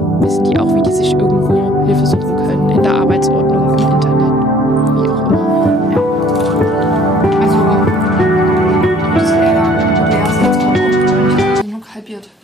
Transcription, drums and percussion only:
0.06 cabasa soft
0.22 cabasa medium
0.38 cabasa soft
0.54 cabasa medium
0.70 cabasa soft
0.86 cabasa medium
1.18 cabasa medium
1.35 cabasa soft
1.50 cabasa medium
1.82 cabasa medium
1.99 cabasa soft
2.14 cabasa medium
2.30 cabasa soft
2.46 cabasa medium
2.62 cabasa soft
2.78 cabasa medium
2.93 cabasa soft
3.09 cabasa medium
3.26 cabasa soft
3.41 cabasa medium
3.73 cabasa medium
3.89 cabasa soft
4.05 cabasa medium
4.37 cabasa medium
4.52 cabasa soft
4.68 cabasa medium
4.85 cabasa soft
5.01 cabasa medium
5.17 cabasa soft
5.34 cabasa medium
5.49 cabasa soft
5.64 cabasa medium
5.81 cabasa soft
5.97 cabasa medium
6.28 cabasa medium
6.45 cabasa soft
6.60 cabasa medium
6.92 cabasa medium
7.09 cabasa soft
7.24 cabasa medium
7.40 cabasa soft
7.56 cabasa medium
7.73 cabasa soft
7.89 cabasa medium
8.04 cabasa soft
8.21 cabasa medium
8.37 cabasa soft
8.52 cabasa soft
8.84 cabasa medium
9.00 cabasa soft
9.16 cabasa medium
9.48 cabasa medium
9.64 cabasa soft
9.80 cabasa soft
9.96 cabasa soft
10.12 cabasa medium
10.29 cabasa soft
10.44 cabasa medium
10.60 cabasa soft
10.76 cabasa medium
10.92 cabasa soft
11.08 cabasa soft
11.40 cabasa medium
11.56 cabasa soft

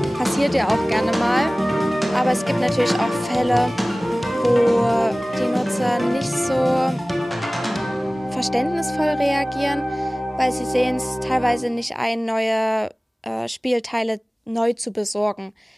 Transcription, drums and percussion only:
0.04 kick medium
0.04 closed hi-hat medium
0.15 closed hi-hat medium
0.26 snare loud
0.26 clap loud
0.37 closed hi-hat soft
0.48 open hi-hat medium
0.58 closed hi-hat medium
0.70 kick loud
0.70 closed hi-hat medium
0.81 closed hi-hat medium
0.92 kick medium
0.92 closed hi-hat medium
1.03 closed hi-hat soft
1.14 snare loud
1.14 clap medium
1.25 closed hi-hat soft
1.36 closed hi-hat medium
1.47 closed hi-hat medium
1.58 closed hi-hat medium
1.69 closed hi-hat medium
1.80 closed hi-hat medium
1.91 closed hi-hat medium
2.02 snare loud
2.02 clap loud
2.13 closed hi-hat soft
2.24 open hi-hat medium
2.35 closed hi-hat medium
2.46 closed hi-hat medium
2.57 closed hi-hat medium
2.68 kick medium
2.68 closed hi-hat medium
2.79 closed hi-hat soft
2.90 snare loud
2.90 clap loud
3.01 closed hi-hat soft
3.12 closed hi-hat medium
3.24 closed hi-hat medium
3.35 kick loud
3.35 closed hi-hat medium
3.46 closed hi-hat medium
3.56 kick medium
3.56 closed hi-hat medium
3.68 closed hi-hat medium
3.79 snare loud
3.79 clap medium
3.90 closed hi-hat medium
4.01 open hi-hat medium
4.11 closed hi-hat medium
4.23 kick loud
4.23 closed hi-hat medium
4.34 closed hi-hat medium
4.45 kick medium
4.45 closed hi-hat medium
4.56 closed hi-hat soft
4.67 snare loud
4.78 closed hi-hat soft
4.89 closed hi-hat medium
5.00 closed hi-hat medium
5.11 closed hi-hat medium
5.22 closed hi-hat soft
5.33 closed hi-hat medium
5.44 closed hi-hat soft
5.55 snare loud
5.66 closed hi-hat soft
5.77 closed hi-hat medium
5.88 closed hi-hat soft
5.99 closed hi-hat medium
6.10 closed hi-hat medium
6.21 kick medium
6.21 closed hi-hat medium
6.32 closed hi-hat soft
6.43 closed hi-hat medium
6.54 closed hi-hat soft
6.65 closed hi-hat medium
6.77 closed hi-hat medium
6.87 closed hi-hat medium
6.99 closed hi-hat soft
7.09 kick medium
7.09 closed hi-hat medium
7.21 closed hi-hat soft
7.32 clap medium
7.43 clap medium
7.54 clap medium
7.65 clap medium
7.76 kick loud
7.76 ride medium

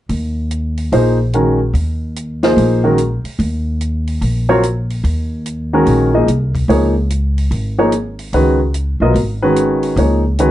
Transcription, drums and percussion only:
0.09 open hi-hat soft
0.51 closed hi-hat soft
0.77 open hi-hat soft
0.92 open hi-hat soft
1.33 closed hi-hat soft
1.75 open hi-hat soft
2.16 closed hi-hat soft
2.43 snare soft
2.43 open hi-hat soft
2.58 open hi-hat soft
2.98 closed hi-hat soft
3.25 open hi-hat soft
3.39 open hi-hat soft
3.81 closed hi-hat soft
4.07 open hi-hat soft
4.22 open hi-hat soft
4.63 closed hi-hat soft
4.90 open hi-hat soft
5.05 open hi-hat soft
5.46 closed hi-hat soft
5.87 open hi-hat soft
6.28 closed hi-hat soft
6.55 kick medium
6.55 open hi-hat soft
6.70 open hi-hat soft
7.10 closed hi-hat soft
7.38 open hi-hat soft
7.52 open hi-hat soft
7.92 closed hi-hat soft
8.19 open hi-hat soft
8.33 open hi-hat soft
8.74 closed hi-hat soft
9.15 open hi-hat soft
9.56 closed hi-hat medium
9.83 open hi-hat soft
9.97 open hi-hat soft
10.39 closed hi-hat soft

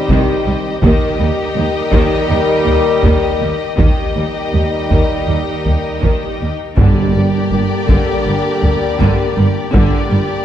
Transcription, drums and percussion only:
0.09 taiko medium
0.82 taiko loud
1.92 taiko medium
2.66 taiko low medium
3.03 taiko medium
3.78 taiko medium
4.90 taiko medium
5.66 taiko low soft
6.03 taiko medium
6.77 taiko loud
7.89 taiko medium
8.63 taiko low medium
9.00 taiko medium
9.74 taiko loud

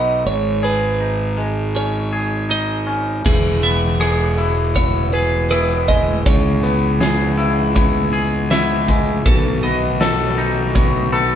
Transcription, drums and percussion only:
3.26 kick loud
3.26 crash medium
3.64 closed hi-hat soft
4.01 cross-stick medium
4.01 closed hi-hat medium
4.38 closed hi-hat soft
4.76 kick medium
4.76 closed hi-hat medium
5.13 closed hi-hat medium
5.51 cross-stick medium
5.51 closed hi-hat medium
5.89 kick medium
5.89 closed hi-hat medium
6.26 kick loud
6.26 closed hi-hat medium
6.64 closed hi-hat medium
7.01 snare medium
7.01 closed hi-hat medium
7.38 closed hi-hat medium
7.76 kick medium
7.76 closed hi-hat medium
8.14 closed hi-hat soft
8.51 snare medium
8.51 closed hi-hat medium
8.88 kick medium
8.88 closed hi-hat soft
9.26 kick loud
9.26 closed hi-hat medium
9.64 closed hi-hat medium
10.01 snare medium
10.01 closed hi-hat medium
10.39 closed hi-hat soft
10.76 kick medium
10.76 closed hi-hat medium
11.13 closed hi-hat soft

